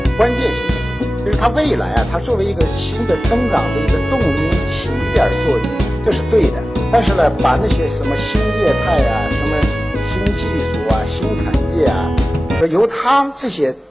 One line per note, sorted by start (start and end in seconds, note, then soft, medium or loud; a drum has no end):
0.00 2.56 F#3 medium
0.04 0.58 B1 loud
0.04 0.97 B2 medium
0.04 2.59 D#3 medium
0.04 0.33 B3 medium
0.04 2.59 B3 medium
0.04 0.33 D#4 medium
0.04 2.59 D#4 medium
0.04 0.33 F#4 medium
0.04 2.59 F#4 medium
0.04 0.33 B4 medium
0.04 1.34 B4 loud
0.04 kick loud
0.04 closed hi-hat medium
0.37 0.65 B3 medium
0.37 0.65 D#4 medium
0.37 0.65 F#4 medium
0.37 0.65 A#4 medium
0.37 closed hi-hat medium
0.69 0.96 B1 medium
0.69 0.97 B3 medium
0.69 0.97 D#4 medium
0.69 0.97 F#4 medium
0.69 0.97 B4 medium
0.69 kick medium
0.69 snare medium
0.69 closed hi-hat medium
1.00 1.28 A#1 medium
1.00 1.28 B3 medium
1.00 1.28 D#4 medium
1.00 1.29 F#4 medium
1.00 1.29 B4 loud
1.00 closed hi-hat medium
1.18 closed hi-hat soft
1.32 1.59 B1 medium
1.32 1.60 B3 medium
1.32 1.61 D#4 medium
1.32 1.61 F#4 medium
1.32 1.61 B4 medium
1.32 kick medium
1.32 closed hi-hat medium
1.64 1.91 B1 medium
1.64 1.92 B3 medium
1.64 1.92 D#4 medium
1.64 1.93 F#4 medium
1.64 1.93 B4 medium
1.64 closed hi-hat medium
1.97 2.23 B1 medium
1.97 2.13 F#4 soft
1.97 2.12 A#4 medium
1.97 kick loud
1.97 snare medium
1.97 closed hi-hat medium
2.13 2.28 G#4 soft
2.13 2.28 B4 medium
2.29 2.56 E1 medium
2.29 2.44 B4 medium
2.29 2.44 D#5 medium
2.29 closed hi-hat medium
2.45 2.76 D#5 soft
2.45 2.75 F#5 medium
2.60 3.13 F#1 loud
2.60 5.14 C#3 medium
2.60 5.14 F#3 medium
2.60 5.14 A3 medium
2.60 2.88 C#4 loud
2.60 2.76 C#4 medium
2.60 2.88 E4 medium
2.60 5.14 E4 medium
2.60 2.89 F#4 medium
2.60 7.68 F#4 medium
2.60 2.89 A4 loud
2.60 kick loud
2.60 crash medium
2.93 3.21 C#4 medium
2.93 3.21 E4 medium
2.93 3.21 F#4 medium
2.93 3.21 A4 medium
2.93 3.27 A4 medium
2.93 closed hi-hat medium
3.09 3.24 D#4 medium
3.24 3.51 F#1 medium
3.24 3.52 C#4 medium
3.24 3.53 E4 medium
3.24 3.53 F#4 medium
3.24 3.53 A4 medium
3.24 3.88 C#5 medium
3.24 kick medium
3.24 snare medium
3.24 clap medium
3.24 closed hi-hat medium
3.56 3.83 A1 medium
3.56 3.84 C#4 medium
3.56 3.87 E4 medium
3.56 3.85 E4 medium
3.56 3.85 F#4 medium
3.56 3.85 B4 medium
3.56 closed hi-hat medium
3.88 4.15 F#1 medium
3.88 4.16 C#4 medium
3.88 4.04 C#4 medium
3.88 4.16 E4 medium
3.88 4.17 F#4 medium
3.88 4.17 A4 medium
3.88 4.80 C#5 medium
3.88 kick medium
3.88 closed hi-hat medium
4.20 4.47 F#1 medium
4.20 4.48 C#4 medium
4.20 4.48 E4 medium
4.20 4.48 F#4 medium
4.20 4.48 G#4 medium
4.20 closed hi-hat medium
4.20 floor tom medium
4.37 4.52 D#4 medium
4.52 4.79 F#1 medium
4.52 4.80 C#4 medium
4.52 4.80 E4 medium
4.52 4.80 F#4 medium
4.52 4.81 A4 medium
4.52 kick loud
4.52 snare loud
4.52 clap medium
4.52 closed hi-hat medium
4.84 5.10 F#1 medium
4.84 5.12 C#4 medium
4.84 5.12 E4 medium
4.84 5.12 F#4 medium
4.84 5.12 A4 medium
4.84 6.08 B4 medium
4.84 snare soft
4.84 closed hi-hat medium
5.00 floor tom medium
5.16 5.69 B1 medium
5.16 6.08 B2 medium
5.16 10.23 D#3 medium
5.16 7.69 F#3 medium
5.16 5.44 B3 medium
5.16 7.69 B3 medium
5.16 5.44 D#4 medium
5.16 5.44 F#4 medium
5.16 5.44 B4 loud
5.16 7.69 B4 medium
5.16 kick loud
5.16 closed hi-hat medium
5.32 5.47 D#4 medium
5.47 5.76 B3 medium
5.47 5.76 D#4 medium
5.47 5.76 F#4 medium
5.47 5.76 B4 medium
5.47 closed hi-hat medium
5.64 5.79 C#4 medium
5.79 6.06 B1 medium
5.79 6.07 B3 medium
5.79 6.07 D#4 medium
5.79 6.08 F#4 medium
5.79 6.08 G#4 medium
5.79 kick medium
5.79 snare medium
5.79 clap medium
5.79 closed hi-hat medium
6.12 6.43 D#2 medium
6.12 6.39 B3 medium
6.12 6.42 D#4 medium
6.12 6.40 D#4 medium
6.12 6.40 F#4 medium
6.12 6.40 A4 medium
6.12 closed hi-hat medium
6.43 6.70 B1 medium
6.43 6.71 B3 loud
6.43 6.71 D#4 medium
6.43 6.72 F#4 loud
6.43 6.72 B4 loud
6.43 kick medium
6.43 closed hi-hat medium
6.75 7.02 B1 medium
6.75 7.06 B3 medium
6.75 7.03 B3 medium
6.75 7.04 D#4 medium
6.75 7.04 F#4 medium
6.75 7.04 A4 medium
6.75 6.90 B5 medium
6.75 closed hi-hat medium
6.75 floor tom medium
6.92 7.07 G#5 medium
7.07 7.34 B1 medium
7.07 7.35 B3 medium
7.07 7.35 D#4 medium
7.07 7.36 F#4 medium
7.07 7.36 G#4 medium
7.07 7.23 F#5 medium
7.07 kick loud
7.07 snare loud
7.07 clap medium
7.07 closed hi-hat medium
7.24 7.68 E5 medium
7.39 7.66 B1 medium
7.39 7.54 B3 medium
7.39 7.67 B3 medium
7.39 7.67 D#4 medium
7.39 7.67 F#4 medium
7.39 7.68 B4 loud
7.39 snare soft
7.39 closed hi-hat medium
7.56 floor tom medium
7.70 8.24 G#1 loud
7.70 8.63 G#2 medium
7.70 12.62 G#3 medium
7.70 7.86 B3 loud
7.70 7.99 B3 loud
7.70 12.62 B3 medium
7.70 7.99 D#4 medium
7.70 12.62 G#4 medium
7.70 8.00 G#4 loud
7.70 8.00 B4 loud
7.70 kick loud
7.70 closed hi-hat medium
8.03 8.31 B3 medium
8.03 8.31 D#4 medium
8.03 8.31 G#4 medium
8.03 8.38 B4 medium
8.03 8.31 C#5 medium
8.03 closed hi-hat medium
8.19 8.34 C#4 medium
8.35 8.61 G#1 loud
8.35 8.63 B3 medium
8.35 8.63 D#4 medium
8.35 8.63 G#4 medium
8.35 8.64 B4 medium
8.35 9.02 D#5 loud
8.35 kick loud
8.35 snare medium
8.35 clap medium
8.35 closed hi-hat medium
8.67 8.93 B1 medium
8.67 8.95 B3 medium
8.67 8.97 D#4 medium
8.67 8.95 D#4 medium
8.67 8.95 G#4 medium
8.67 8.96 B4 medium
8.67 closed hi-hat medium
8.83 floor tom medium
8.98 9.25 G#1 medium
8.98 9.14 B3 medium
8.98 9.27 B3 medium
8.98 9.27 D#4 medium
8.98 9.27 G#4 medium
8.98 9.27 C#5 loud
8.98 9.97 C#5 medium
8.98 kick medium
8.98 closed hi-hat medium
9.31 9.57 G#1 medium
9.31 9.59 B3 medium
9.31 9.59 D#4 medium
9.31 9.59 G#4 medium
9.31 9.59 C#5 medium
9.31 closed hi-hat medium
9.31 floor tom medium
9.46 9.62 D#4 medium
9.62 9.89 G#1 loud
9.62 9.90 B3 medium
9.62 9.91 D#4 medium
9.62 9.90 G#4 medium
9.62 9.91 B4 medium
9.62 kick loud
9.62 snare loud
9.62 clap medium
9.62 closed hi-hat medium
9.93 10.21 G#1 medium
9.93 10.22 B3 medium
9.93 10.22 D#4 medium
9.93 10.22 G#4 medium
9.93 10.22 B4 medium
9.93 11.23 B4 medium
9.93 closed hi-hat medium
10.11 floor tom medium
10.26 10.79 E1 loud
10.26 12.62 E3 medium
10.26 11.19 E3 medium
10.26 10.54 B3 medium
10.26 10.55 E4 medium
10.26 10.54 G#4 medium
10.26 10.55 B4 loud
10.26 kick loud
10.26 closed hi-hat medium
10.43 10.58 D#4 medium
10.58 10.86 B3 medium
10.58 10.86 E4 medium
10.58 10.86 G#4 medium
10.58 10.87 B4 medium
10.58 closed hi-hat medium
10.74 10.89 C#4 medium
10.90 11.17 E1 medium
10.90 11.18 B3 medium
10.90 11.18 E4 medium
10.90 11.18 G#4 medium
10.90 11.18 B4 medium
10.90 kick loud
10.90 snare medium
10.90 clap medium
10.90 closed hi-hat medium
11.22 11.49 G#1 medium
11.22 11.50 B3 medium
11.22 11.53 D#4 medium
11.22 11.50 E4 medium
11.22 11.51 G#4 medium
11.22 11.51 B4 medium
11.22 closed hi-hat medium
11.39 floor tom medium
11.53 11.80 E1 medium
11.53 11.82 B3 loud
11.53 11.82 E4 loud
11.53 11.82 G#4 loud
11.53 11.82 C#5 loud
11.53 kick loud
11.53 closed hi-hat medium
11.86 12.13 E1 loud
11.86 12.14 B3 medium
11.86 12.17 B3 medium
11.86 12.14 E4 medium
11.86 12.14 G#4 medium
11.86 12.14 B4 loud
11.86 12.01 B5 medium
11.86 closed hi-hat medium
11.86 floor tom medium
12.03 12.17 G#5 medium
12.18 12.45 E1 medium
12.18 12.46 B3 medium
12.18 12.46 E4 medium
12.18 12.47 G#4 medium
12.18 12.47 B4 loud
12.18 12.48 F#5 medium
12.18 kick loud
12.18 snare medium
12.18 clap medium
12.34 high tom medium
12.50 12.62 E1 loud
12.50 12.62 B3 medium
12.50 12.62 E4 medium
12.50 12.62 G#4 medium
12.50 12.62 A#4 loud
12.50 12.62 C#5 loud
12.50 12.62 E5 medium
12.50 mid tom medium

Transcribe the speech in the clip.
关键性的作用。就是它未来啊，它作为一个新的增长的一个动因起一点作用，这是对的。但是呢，把那些什么新业态啊，什么。新技术啊，新产业啊，说由它这些